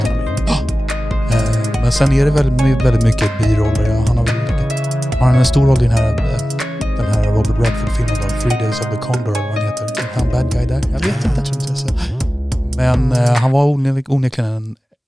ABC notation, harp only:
X:1
M:4/4
L:1/8
Q:1/4=142
K:C#m
V:1 name="Harp"
d ^B3 d B d2 | d ^B3 c d2 B | e c3 d c e2 | e c3 d e2 c |
d ^B3 d B d2 | d ^B3 c d2 B | z8 | z8 |]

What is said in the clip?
honom i. Eh, Men sen är det väldigt, väldigt mycket biroller. Han har väl har han en stor roll i den här, eh, den här Robert Redford-filmen då, Three Days of the Condor eller vad den heter. Är inte han bad guy där? Jag vet Nej, inte. Jag tror inte jag sett. Men eh, han var onek- onekligen en